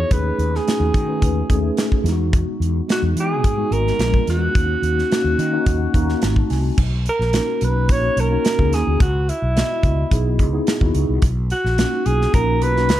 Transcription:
Already playing: tine electric piano B3 D#4 E4 F#4 G#4, alto saxophone C#5
0.11 fretless electric bass D#2, tine electric piano A3 C#4 D#4 G#4, alto saxophone B4, kick, closed hi-hat
0.38 fretless electric bass D#2, closed hi-hat
0.55 alto saxophone G#4, snare
0.66 tine electric piano A3 C#4 D#4 F#4, snare, closed hi-hat
0.80 fretless electric bass D#2
0.94 fretless electric bass D#3, kick, closed hi-hat
1.08 tine electric piano A3 C#4 D#4 B4
1.22 fretless electric bass D#2, kick, closed hi-hat
1.50 fretless electric bass D#2, tine electric piano A3 C#4 D#4 G#4, kick, closed hi-hat
1.77 snare, closed hi-hat
1.92 kick
2.04 fretless electric bass E2, tine electric piano G#3 B3 D#4 E4, snare, closed hi-hat
2.12 tine electric piano F#4
2.33 kick, closed hi-hat
2.60 fretless electric bass E2, closed hi-hat
2.88 tine electric piano G#3 B3 D#4 F#4, snare, closed hi-hat
2.92 alto saxophone F#4
3.02 fretless electric bass E2
3.16 fretless electric bass E3, closed hi-hat
3.20 alto saxophone G#4
3.44 fretless electric bass G#2, kick, closed hi-hat
3.57 tine electric piano G#3 B3 D#4 F#4
3.71 fretless electric bass G#1, alto saxophone A#4, closed hi-hat
3.87 snare
3.99 fretless electric bass A#1, tine electric piano G#3 B3 C#4 F4, snare, closed hi-hat
4.07 tine electric piano D4
4.14 kick
4.27 fretless electric bass E2, alto saxophone F#4, snare, closed hi-hat
4.55 fretless electric bass D#2, tine electric piano A#3 C#4 D#4 F#4, kick, closed hi-hat
4.82 fretless electric bass D#2, closed hi-hat
4.99 snare
5.11 tine electric piano A#3 C#4 D#4 F#4, snare, closed hi-hat
5.24 fretless electric bass D#2
5.38 fretless electric bass D#3, tine electric piano D#5, closed hi-hat
5.52 tine electric piano A#3 C#4 D#4 F#4
5.66 fretless electric bass D#2, tine electric piano F#5, kick, closed hi-hat
5.94 fretless electric bass D#2, tine electric piano A#3 C#4 D#4 F#4 A#5, kick, closed hi-hat
6.09 snare
6.22 fretless electric bass G#1, tine electric piano A3 C4 D#4 F4 A5, snare, closed hi-hat
6.30 tine electric piano F#4
6.36 kick
6.50 fretless electric bass C2, tine electric piano G#5, snare, open hi-hat
6.78 fretless electric bass B1, kick, crash
7.06 alto saxophone A#4, closed hi-hat
7.19 fretless electric bass A#1, snare
7.33 tine electric piano A#3 C#4 D#4 F#4, snare, closed hi-hat
7.61 fretless electric bass B1, alto saxophone B4, closed hi-hat
7.89 fretless electric bass A#1, tine electric piano A#3 C#4 D#4 F#4, alto saxophone C#5, kick, closed hi-hat
8.17 fretless electric bass B1, alto saxophone A#4, closed hi-hat
8.31 tine electric piano A#3 C#4 D#4 F#4
8.45 snare, closed hi-hat
8.58 fretless electric bass C#2, tine electric piano A#3 C#4 D#4 G#4, kick
8.73 fretless electric bass D#2, alto saxophone G#4, snare, closed hi-hat
8.87 fretless electric bass D2
9.00 fretless electric bass C#2, alto saxophone F#4, kick, closed hi-hat
9.29 alto saxophone E4, closed hi-hat
9.42 fretless electric bass B1
9.56 tine electric piano B3 E4 F#4 D#5, snare, closed hi-hat
9.83 fretless electric bass C#2, kick, closed hi-hat
10.11 fretless electric bass B1, tine electric piano B3 D#4 E4 G#4, kick, closed hi-hat
10.39 fretless electric bass C#2, kick, closed hi-hat
10.53 tine electric piano B3 D#4 E4 G#4
10.67 snare, closed hi-hat
10.81 fretless electric bass D#2, tine electric piano B3 D#4 E4 F#4, kick
10.95 fretless electric bass C#2, closed hi-hat
11.09 fretless electric bass C2
11.22 fretless electric bass B1, kick, closed hi-hat
11.50 alto saxophone F#4, closed hi-hat
11.64 fretless electric bass A#1, snare
11.78 tine electric piano A#3 C#4 D#4 F4, snare, closed hi-hat
11.86 tine electric piano F#4
12.06 fretless electric bass B1, alto saxophone G#4, closed hi-hat
12.21 snare
12.34 fretless electric bass A#1, tine electric piano A#3 C#4 D#4 F#4, alto saxophone A#4, kick, closed hi-hat
12.61 fretless electric bass B1, alto saxophone B4, closed hi-hat
12.76 tine electric piano A#3 C#4 D#4 F#4, snare
12.89 fretless electric bass C#2, snare, closed hi-hat

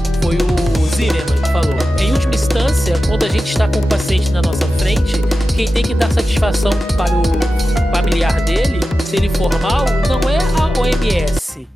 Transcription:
Already playing: tine electric piano E3 E4 F#4 G4 D5 F#5, grand piano G4
0.05 sub bass E1, closed hi-hat
0.14 closed hi-hat
0.21 tine electric piano E3 E4 F#4 G4 C#5, kick, closed hi-hat, high tom, tambourine
0.31 sub bass D1, high tom, tambourine
0.39 sub bass F#1, snare, closed hi-hat
0.48 tine electric piano E3 E4 F#4 G4 D5, kick, snare, mid tom
0.57 snare, open hi-hat, tambourine
0.66 mid tom
0.73 sub bass C#2, tine electric piano C#3 C#4 E4 B4 D#5, kick, closed hi-hat, crash
0.93 snare, closed hi-hat, tambourine
1.02 high bongo
1.09 grand piano B4, snare, closed hi-hat
1.19 snare
1.28 sub bass C#2, kick, closed hi-hat, tambourine
1.36 closed hi-hat, high bongo
1.43 grand piano E5, closed hi-hat
1.62 tine electric piano C#3 C#4 E4 B4 C#5, kick, closed hi-hat, tambourine
1.72 sub bass D#2, high bongo
1.78 grand piano D#5, snare, closed hi-hat
1.88 tine electric piano C#3 C#4 E4 B4 D#5
1.98 sub bass B1, open hi-hat, tambourine
2.07 tambourine
2.13 tine electric piano C#3 C#4 E4 B4 D#5, grand piano C#5, kick, closed hi-hat
2.33 snare, closed hi-hat, tambourine
2.42 high bongo
2.51 snare, closed hi-hat
2.60 snare, tambourine
2.66 sub bass C#2, grand piano B4, kick, closed hi-hat, tambourine
2.77 closed hi-hat, high bongo
2.86 sub bass C#2, closed hi-hat
2.95 snare, closed hi-hat
3.02 sub bass G#1, tine electric piano C#3 C#4 E4 B4 C#5, kick, closed hi-hat, tambourine
3.21 snare, closed hi-hat
3.29 tine electric piano C#3 C#4 E4 B4 D#5, kick
3.38 snare, open hi-hat, tambourine
3.47 tambourine
3.54 sub bass C#2, tine electric piano C#3 C#4 E4 B4 D#5, kick, closed hi-hat
3.73 snare, closed hi-hat, tambourine
3.83 high bongo
3.91 snare, closed hi-hat
4.00 snare
4.08 sub bass C#2, kick, closed hi-hat, tambourine
4.18 closed hi-hat, high bongo
4.26 closed hi-hat
4.43 tine electric piano C#3 C#4 E4 B4 C#5, kick, closed hi-hat, tambourine
4.53 sub bass D#2, high bongo
4.61 snare, closed hi-hat
4.69 tine electric piano C#3 C#4 E4 B4 D#5
4.79 sub bass G#1, open hi-hat, tambourine
4.88 tambourine
4.95 tine electric piano G#3 D#4 F#4 A#4 B4, kick, closed hi-hat
5.14 snare, closed hi-hat, tambourine
5.23 high bongo
5.31 snare, closed hi-hat
5.41 snare, tambourine
5.49 sub bass G#1, kick, closed hi-hat, tambourine
5.57 closed hi-hat, high bongo
5.67 sub bass G#1, closed hi-hat
5.76 snare, closed hi-hat
5.82 sub bass D#2, tine electric piano G#3 D#4 F#4 A#4 B4, kick, closed hi-hat, tambourine
6.02 snare, closed hi-hat
6.11 kick
6.19 sub bass F#1, snare, open hi-hat, tambourine
6.28 sub bass D#2, tambourine
6.35 sub bass G#1, tine electric piano G#3 D#4 F#4 A#4 B4, kick, closed hi-hat
6.54 snare, closed hi-hat, tambourine
6.63 high bongo
6.70 grand piano D#5, snare, closed hi-hat
6.81 snare
6.89 sub bass G#1, kick, closed hi-hat, tambourine
6.98 closed hi-hat, high bongo
7.05 grand piano G#5, closed hi-hat
7.23 tine electric piano G#3 D#4 F#4 A#4 B4, kick, closed hi-hat, tambourine
7.33 sub bass A#1, high bongo
7.40 grand piano F#5, snare, closed hi-hat
7.50 tine electric piano G#3 D#4 F#4 A#4 B4
7.59 sub bass F#1, open hi-hat, tambourine
7.68 tambourine
7.75 tine electric piano G#3 D#4 F#4 A#4 B4, grand piano F5, kick, closed hi-hat
7.94 snare, closed hi-hat, tambourine
8.04 high bongo
8.12 snare, closed hi-hat
8.21 snare, tambourine
8.28 sub bass G#1, grand piano E5, kick, closed hi-hat, tambourine
8.39 closed hi-hat, high bongo
8.47 sub bass E1, closed hi-hat
8.56 snare, closed hi-hat
8.64 sub bass B1, tine electric piano E3 E4 F#4 G4 C#5, kick, closed hi-hat, tambourine
8.82 snare, closed hi-hat
8.90 tine electric piano E3 E4 F#4 G4 D5, kick
8.99 snare, open hi-hat, tambourine
9.08 tambourine
9.15 sub bass E1, tine electric piano E3 E4 F#4 G4 D5, kick, closed hi-hat
9.35 snare, closed hi-hat, tambourine
9.44 high bongo
9.51 grand piano B4, snare, closed hi-hat
9.61 snare
9.70 sub bass E1, kick, closed hi-hat, tambourine
9.79 closed hi-hat, high bongo
9.86 grand piano E5, closed hi-hat
10.03 tine electric piano E3 E4 F#4 G4 C#5, grand piano D5, kick, closed hi-hat, tambourine
10.14 sub bass F#1, high bongo
10.22 snare, closed hi-hat
10.31 tine electric piano E3 E4 F#4 G4 D5
10.38 sub bass D1, grand piano B4, open hi-hat, tambourine
10.49 tambourine
10.56 tine electric piano E3 E4 F#4 G4 D5, kick, closed hi-hat
10.75 snare, closed hi-hat, tambourine
10.84 closed hi-hat, high bongo
10.92 snare, closed hi-hat
11.02 snare, closed hi-hat
11.10 sub bass E1, kick, closed hi-hat, tambourine
11.19 closed hi-hat, high bongo
11.28 sub bass E1, closed hi-hat

